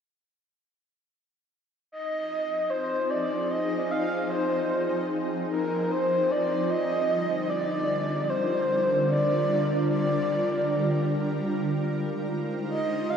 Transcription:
1.91 F3 D#5
2.03 C4
2.26 D#4 G#4
2.70 C5
3.10 D5
3.51 D#5
3.91 F5
4.30 C5
5.50 A#4
5.91 C5
6.31 D5
6.70 G3 D#5
6.96 D3
7.35 A#4
7.42 F4
7.49 D5
8.30 C5
9.12 D5
9.90 D5
11.51 G#3
11.88 D#4
11.98 C5
12.11 G4
12.69 D#5
13.10 F5

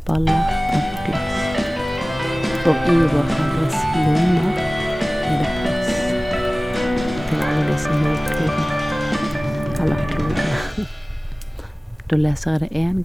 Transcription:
0.27 G1 G2 G3 B3 D4 G4 G5, kick, open hi-hat
0.49 G3 B3 D4 G4 F#5, open hi-hat
0.71 G3 B3 D4 G4, snare, open hi-hat
0.93 G1 B3 D4 G4, kick, open hi-hat
1.13 G1 G3 B3 D4 G4 E5, kick, open hi-hat
1.36 G3 B3 D4 G4, open hi-hat
1.55 G3 B3 D5, snare, open hi-hat
1.59 D4 G4
1.77 D4 B4, open hi-hat
1.98 C2 C3 E3 C4 C5, kick, open hi-hat
2.03 E4 G4
2.20 E3 E4 G4 C5, open hi-hat
2.25 C4
2.43 C3 E3 C4 E4 G4, snare, open hi-hat
2.64 C3 C4 E4 G4, kick, open hi-hat
2.85 C3 E3 G3 C4 E4 G4, kick, open hi-hat
2.89 D5
3.07 E3 C4 E4 G4, open hi-hat
3.28 C3 E3 G3 C4 E4 G4, snare, open hi-hat
3.32 E5
3.51 C2 E4, open hi-hat
3.71 D2 D3 E3 A3 D4 F#4 A5, kick, open hi-hat
3.93 D3 A3 D4 F#4 F#5, open hi-hat
4.15 D3 E3 A3 D4 E4 F#4, snare, open hi-hat
4.36 D2 A3 D4 F#4, kick, open hi-hat
4.57 D2 E3 A3 D4 F#4 E5, kick, open hi-hat
4.79 D3 A3 D4 F#4, open hi-hat
5.01 D3 E3 A3 D4 F#4 D5, snare, open hi-hat
5.23 E4 F#5, open hi-hat
5.43 B1 B2 F#3 B3 D4 F#4 E5, kick, open hi-hat
5.65 F#3 B3 D4 F#4 D5, open hi-hat
5.86 B2 F#3 B3 D4 F#4, snare, open hi-hat
6.07 B2 B3 D4 F#4, kick, open hi-hat
6.28 B2 F#3 B3 D4 F#4, kick, open hi-hat
6.33 E5
6.52 F#3 B3 D4 F#4 D5, open hi-hat
6.73 B2 F#3 B3 D4 F#4 B4, snare
6.95 A1 D4, snare
7.07 D3, snare
7.16 D2 D3 E3 D4 F#4, kick, crash
7.20 A3 A4
7.27 D4
7.32 F#4
7.39 D5, kick, crash
7.51 crash
7.61 C5, kick, crash
7.72 crash
7.82 D5, kick, crash
7.93 crash
8.04 D5, kick, crash
8.14 crash
8.25 C5, kick, crash
8.36 crash
8.47 D5, kick, crash
8.58 crash
8.68 D5, kick, crash
8.79 crash
8.90 C5, kick, crash
9.01 crash
9.12 D5, snare
9.23 snare
9.33 D5, high tom
9.44 high tom
9.55 high tom
9.66 mid tom
9.77 mid tom
9.87 mid tom
9.98 mid tom
10.09 mid tom
10.20 floor tom
10.29 D3, floor tom
10.36 D2 D3 E3 D4 F#4 A4 D5, kick, snare, crash
10.41 A3 D4
10.50 F#4

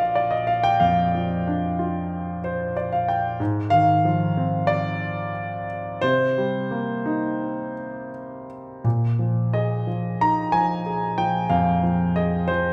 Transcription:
Already playing: A#2 F3 D4 F4 D5 D#5
0.00 F5
0.15 D5
0.31 D#5
0.47 F5
0.64 G5
0.80 F2 F5
1.15 F3
1.47 D4
1.79 F4
2.44 C5
2.77 D5
2.92 F5
3.08 G5
3.40 G#2
3.70 D#3 F5
4.05 F3
4.37 C4
4.67 D5
6.01 C3 C5
6.38 G3
6.71 A#3
7.06 D#4
8.84 A#2
9.19 F3
9.53 G#4 D#5
9.87 F3
10.21 D#4 A#5
10.52 F3 G#5
10.86 G#4
11.18 F3 G5
11.49 F2 F5
11.83 F3
12.16 G#4 D#5
12.48 F3 C5

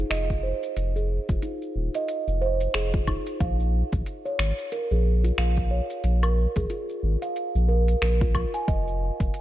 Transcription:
0.10 F1 D#5, finger snap, closed hi-hat, shaker
0.30 kick, closed hi-hat, shaker
0.43 C5
0.63 closed hi-hat, shaker
0.77 F1, closed hi-hat, shaker
0.96 G#4, shaker
1.29 F1 F4, kick, closed hi-hat, shaker
1.42 D#4, closed hi-hat, shaker
1.62 shaker
1.76 D#1
1.94 D#5, closed hi-hat, shaker
2.08 closed hi-hat, shaker
2.28 F1, shaker
2.42 C5
2.60 closed hi-hat, shaker
2.74 F1 G#4, finger snap, closed hi-hat, shaker
2.94 F4, kick, closed hi-hat, shaker
3.07 D#4, kick, low woodblock
3.27 closed hi-hat, shaker
3.40 A#1 F5, kick, closed hi-hat, shaker
3.60 shaker
3.92 A#1, kick, closed hi-hat, shaker
4.06 closed hi-hat, shaker
4.25 C#5, shaker
4.39 G#1, finger snap
4.58 closed hi-hat, shaker
4.72 A#4, closed hi-hat, shaker
4.91 A#1 G#4, shaker
5.24 F4, closed hi-hat, shaker
5.38 A#1 F5, finger snap, closed hi-hat, shaker
5.57 kick, closed hi-hat, shaker
5.71 C#5
5.90 closed hi-hat, shaker
6.04 A#1, closed hi-hat, shaker
6.23 A#4, low woodblock, shaker
6.56 A#1 G#4, kick, closed hi-hat, shaker
6.70 F4, closed hi-hat, shaker
6.89 shaker
7.03 G#1
7.22 F5, closed hi-hat, shaker
7.36 closed hi-hat, shaker
7.55 A#1, shaker
7.69 A#4
7.88 closed hi-hat, shaker
8.02 A#1 A#4, finger snap, closed hi-hat, shaker
8.21 F4, kick, closed hi-hat, shaker
8.35 A#4, kick, low woodblock
8.54 G#5, closed hi-hat, shaker
8.68 F1 D#5, kick, closed hi-hat, shaker
8.88 shaker
9.20 F1, kick, closed hi-hat, shaker
9.34 closed hi-hat, shaker

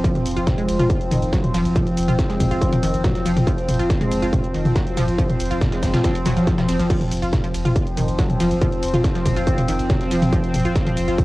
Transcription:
Already playing: F3 C4
0.04 F3, kick, closed hi-hat, shaker
0.15 closed hi-hat, mid tom, shaker
0.26 F1, open hi-hat, ride, shaker
0.31 closed hi-hat
0.36 F1 F4, closed hi-hat, shaker
0.47 kick, snare, closed hi-hat, mid tom, shaker
0.58 G#3, closed hi-hat, shaker
0.69 F1, open hi-hat, ride, shaker
0.79 F1 F4, closed hi-hat, mid tom, shaker
0.90 kick, closed hi-hat, shaker
1.01 closed hi-hat, shaker
1.11 F1 D#3, open hi-hat, mid tom, ride, shaker
1.22 F1, closed hi-hat, shaker
1.33 F#3, kick, snare, closed hi-hat, shaker
1.44 closed hi-hat, mid tom, shaker
1.54 F1 F3, snare, open hi-hat, ride, shaker
1.65 F1, closed hi-hat, shaker
1.76 F3, kick, closed hi-hat, mid tom, shaker
1.87 closed hi-hat, shaker
1.97 F1, open hi-hat, ride, shaker
2.03 closed hi-hat
2.08 F1 F4, closed hi-hat, mid tom, shaker
2.19 kick, snare, closed hi-hat, shaker
2.29 G#3, snare, closed hi-hat, shaker
2.40 F1, kick, open hi-hat, mid tom, ride, shaker
2.51 F1 F4, closed hi-hat, shaker
2.61 kick, closed hi-hat, shaker
2.72 closed hi-hat, mid tom, shaker
2.83 F1 D#3, open hi-hat, ride, shaker
2.94 F1, closed hi-hat, shaker
3.04 F#3, kick, snare, closed hi-hat, mid tom, shaker
3.15 snare, closed hi-hat, shaker
3.26 F1 F3, open hi-hat, ride, shaker
3.37 F1, closed hi-hat, mid tom, shaker
3.47 F3, kick, closed hi-hat, shaker
3.58 closed hi-hat, shaker
3.69 F1, open hi-hat, mid tom, ride, shaker
3.74 closed hi-hat
3.79 F1 F4, closed hi-hat, shaker
3.90 kick, snare, closed hi-hat, shaker
4.01 G#3, closed hi-hat, mid tom, shaker
4.11 F1, open hi-hat, ride, shaker
4.22 F1 F4, closed hi-hat, shaker
4.33 kick, closed hi-hat, mid tom, shaker
4.44 closed hi-hat, shaker
4.54 F1 D#3, open hi-hat, ride, shaker
4.65 F1, closed hi-hat, mid tom, shaker
4.76 F#3, kick, snare, closed hi-hat, shaker
4.87 closed hi-hat, shaker
4.97 F1 F3, snare, open hi-hat, mid tom, ride, shaker
5.08 F1, closed hi-hat, shaker
5.18 F3, kick, closed hi-hat, shaker
5.30 closed hi-hat, mid tom, shaker
5.40 F1, open hi-hat, ride, shaker
5.45 closed hi-hat
5.51 F1 F4, closed hi-hat, shaker
5.61 kick, snare, closed hi-hat, mid tom, shaker
5.72 G#3, snare, closed hi-hat, shaker
5.83 F1, kick, snare, open hi-hat, ride, shaker
5.94 F1 F4, snare, closed hi-hat, mid tom, shaker
6.04 kick, snare, closed hi-hat, shaker
6.15 closed hi-hat, shaker
6.26 F1 F#3, snare, open hi-hat, mid tom, ride, shaker
6.37 F1 F3, closed hi-hat, shaker
6.47 F3, kick, snare, closed hi-hat, shaker
6.58 F3, snare, closed hi-hat, mid tom, shaker
6.68 F1 C4, open hi-hat, ride, shaker
6.79 F1 F3, snare, closed hi-hat, shaker
6.90 F3 C4, kick, closed hi-hat, crash, shaker
7.01 closed hi-hat, mid tom, shaker
7.11 F1, open hi-hat, ride, shaker
7.17 closed hi-hat
7.22 F1 F4, closed hi-hat, shaker
7.33 kick, snare, closed hi-hat, mid tom, shaker
7.44 F3, closed hi-hat, shaker
7.54 F1, open hi-hat, ride, shaker
7.65 F1 F4, closed hi-hat, mid tom, shaker
7.76 kick, closed hi-hat, shaker
7.87 closed hi-hat, shaker
7.97 F1 D#3, open hi-hat, mid tom, ride, shaker
8.08 F1, closed hi-hat, shaker
8.18 F#3, kick, snare, closed hi-hat, shaker
8.29 closed hi-hat, mid tom, shaker
8.40 F1 F3, snare, open hi-hat, ride, shaker
8.51 F1, closed hi-hat, shaker
8.61 F3, kick, closed hi-hat, mid tom, shaker
8.72 closed hi-hat, shaker
8.83 F1, open hi-hat, ride, shaker
8.94 F1 F4, closed hi-hat, mid tom, shaker
9.04 kick, snare, closed hi-hat, shaker
9.15 F3, snare, closed hi-hat, shaker
9.26 F1, kick, open hi-hat, mid tom, ride, shaker
9.37 F1 F4, closed hi-hat, shaker
9.47 kick, closed hi-hat, shaker
9.58 closed hi-hat, mid tom, shaker
9.69 F1 D#3, open hi-hat, ride, shaker
9.79 F1, closed hi-hat, shaker
9.90 F#3, kick, snare, closed hi-hat, mid tom, shaker
10.01 snare, closed hi-hat, shaker
10.11 F1 F3, open hi-hat, ride, shaker
10.22 F1, closed hi-hat, mid tom, shaker
10.33 F3, kick, closed hi-hat, shaker
10.44 closed hi-hat, shaker
10.54 F1, open hi-hat, mid tom, ride, shaker
10.60 closed hi-hat
10.65 F1 F4, closed hi-hat, shaker
10.76 kick, snare, closed hi-hat, shaker
10.87 F3, closed hi-hat, mid tom, shaker
10.97 F1, open hi-hat, ride, shaker
11.08 F1 F4, closed hi-hat, shaker
11.18 kick, closed hi-hat, mid tom, shaker

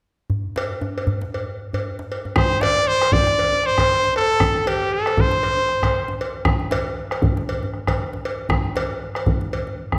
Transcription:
0.30 djembe slap, djembe bass
0.56 cowbell, djembe slap
0.81 djembe tone
0.98 cowbell
1.07 djembe slap, djembe bass
1.21 djembe slap
1.34 cowbell
1.73 cowbell, djembe bass
1.99 djembe slap
2.12 cowbell
2.25 djembe tone
2.36 C5, bombo rim, bombo low, djembe bass
2.50 djembe slap, djembe tone
2.61 D5, bombo rim, cowbell, djembe slap
2.88 C5
3.02 bombo rim, cowbell
3.12 D5, bombo low, djembe bass
3.27 bombo rim, djembe slap
3.39 cowbell
3.53 djembe tone
3.64 C5, bombo rim, djembe slap
3.78 bombo rim, bombo low, cowbell, djembe bass
3.89 djembe slap
4.04 djembe slap
4.16 A4, cowbell
4.30 djembe slap
4.40 bombo rim, bombo low, djembe bass
4.55 djembe slap, djembe tone
4.66 G4, bombo rim, cowbell
4.93 A4
5.06 bombo rim, cowbell
5.17 C5, bombo low, djembe bass
5.31 bombo rim, djembe slap
5.43 cowbell
5.57 djembe tone
5.69 bombo rim
5.83 bombo rim, bombo low, cowbell, djembe bass
5.94 djembe slap
6.08 djembe slap
6.21 cowbell
6.34 djembe slap
6.45 bombo rim, bombo low, djembe bass
6.60 djembe slap, djembe tone
6.71 bombo rim, cowbell, djembe slap
7.11 bombo rim, cowbell
7.22 bombo low, djembe bass
7.37 bombo rim, djembe slap
7.49 cowbell
7.63 djembe tone
7.74 bombo rim, djembe slap
7.87 bombo rim, bombo low, cowbell, djembe bass
7.99 djembe slap
8.13 djembe slap
8.25 cowbell
8.38 djembe slap
8.49 bombo rim, bombo low, djembe bass
8.64 djembe tone
8.75 bombo rim, cowbell, djembe slap
8.90 djembe slap
9.15 bombo rim, cowbell
9.26 bombo low, djembe bass
9.41 djembe slap
9.52 cowbell, djembe slap
9.67 djembe slap, djembe tone
9.78 djembe slap
9.92 bombo rim, bombo low, djembe slap, djembe bass

